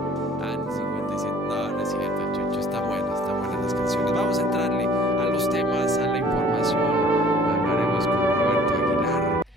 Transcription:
Already playing: tuba F#1, trombone A3, french horn C4, flugelhorn A4, trumpet D5
0.32 flugelhorn A4
0.65 tuba G1, french horn B3, flugelhorn B4, trumpet D5
1.00 flugelhorn D5
1.35 trombone G3
1.70 flugelhorn C5
2.04 flugelhorn B4
2.73 flugelhorn G4
3.09 flugelhorn A4
3.43 tuba B1, flugelhorn B4
4.48 flugelhorn G4
4.83 flugelhorn D5
5.54 flugelhorn G4
6.22 tuba A1, trombone F#3, french horn D4, flugelhorn A4, trumpet F#5
6.57 trumpet D5
6.92 trombone E3, trumpet C5
7.28 trombone F#3
7.64 tuba B1, trombone G3, trumpet B4, flugelhorn D5
8.35 tuba D2, french horn B3, trumpet B4
8.70 trumpet B4
9.05 tuba E2, trombone G3, flugelhorn B4

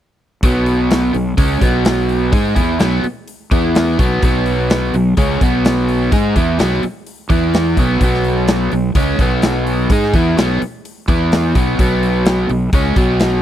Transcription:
0.43 fingered electric bass B1, overdriven electric guitar B2 F#3 B3, kick, open hi-hat
0.66 open hi-hat
0.91 snare, open hi-hat
1.14 fingered electric bass B1, overdriven electric guitar B2 F#3, open hi-hat
1.37 fingered electric bass C#2, overdriven electric guitar C#3 G#3 C#4, kick, open hi-hat
1.61 fingered electric bass B1, overdriven electric guitar B2 F#3 B3, kick, open hi-hat
1.85 snare, open hi-hat
2.09 open hi-hat
2.32 fingered electric bass G#2, overdriven electric guitar G#3 D#4 G#4, kick, open hi-hat
2.55 fingered electric bass E2, overdriven electric guitar E3 B3 E4, kick, open hi-hat
2.79 fingered electric bass B1, overdriven electric guitar B2 F#3 B3, snare, open hi-hat
3.04 muted fingered electric bass stroke, muted overdriven electric guitar stroke, open hi-hat
3.28 open hi-hat
3.51 fingered electric bass E2, overdriven electric guitar E3 B3 E4, kick, open hi-hat
3.75 snare, open hi-hat
3.99 fingered electric bass B1, overdriven electric guitar B2 F#3 B3, kick, open hi-hat
4.22 fingered electric bass B1, overdriven electric guitar B2 F#3 B3, kick, open hi-hat
4.46 open hi-hat
4.70 snare, open hi-hat
4.94 fingered electric bass B1, overdriven electric guitar B2 F#3, open hi-hat
5.17 fingered electric bass C#2, overdriven electric guitar C#3 G#3 C#4, kick, open hi-hat
5.41 fingered electric bass B1, overdriven electric guitar B2 F#3 B3, kick, open hi-hat
5.65 snare, open hi-hat
5.88 open hi-hat
6.12 fingered electric bass G#2, overdriven electric guitar G#3 D#4 G#4, kick, open hi-hat
6.36 fingered electric bass E2, overdriven electric guitar E3 B3 E4, kick, open hi-hat
6.59 fingered electric bass B1, overdriven electric guitar B2 F#3 B3, snare, open hi-hat
6.83 muted overdriven electric guitar stroke, muted fingered electric bass stroke, open hi-hat
7.07 open hi-hat
7.30 fingered electric bass E2, overdriven electric guitar E3 B3 E4, kick, open hi-hat
7.54 snare, open hi-hat
7.77 fingered electric bass B1, overdriven electric guitar B2 F#3 B3, kick, open hi-hat
8.01 fingered electric bass B1, overdriven electric guitar B2 F#3 B3, kick, open hi-hat
8.14 snare
8.24 open hi-hat
8.48 snare, open hi-hat
8.72 fingered electric bass B1, overdriven electric guitar B2 F#3, open hi-hat
8.95 fingered electric bass C#2, overdriven electric guitar C#3 G#3 C#4, kick, open hi-hat
9.19 fingered electric bass B1, overdriven electric guitar B2 F#3 B3, kick, open hi-hat
9.42 snare, open hi-hat
9.67 open hi-hat
9.90 fingered electric bass G#2, overdriven electric guitar G#3 D#4 G#4, kick, open hi-hat
10.04 snare
10.14 fingered electric bass E2, overdriven electric guitar E3 B3 E4, kick, open hi-hat
10.37 fingered electric bass B1, overdriven electric guitar B2 F#3 B3, snare, open hi-hat
10.62 muted overdriven electric guitar stroke, open hi-hat
10.85 open hi-hat
11.08 fingered electric bass E2, overdriven electric guitar E3 B3 E4, kick, open hi-hat
11.32 snare, open hi-hat
11.55 fingered electric bass B1, overdriven electric guitar B2 F#3 B3, kick, open hi-hat
11.79 fingered electric bass B1, overdriven electric guitar B2 F#3 B3, kick, open hi-hat
12.03 open hi-hat
12.26 snare, open hi-hat
12.49 fingered electric bass B1, overdriven electric guitar B2 F#3, open hi-hat
12.73 fingered electric bass C#2, overdriven electric guitar C#3 G#3 C#4, kick, open hi-hat
12.96 fingered electric bass B1, overdriven electric guitar B2 F#3 B3, kick, open hi-hat
13.20 snare, open hi-hat

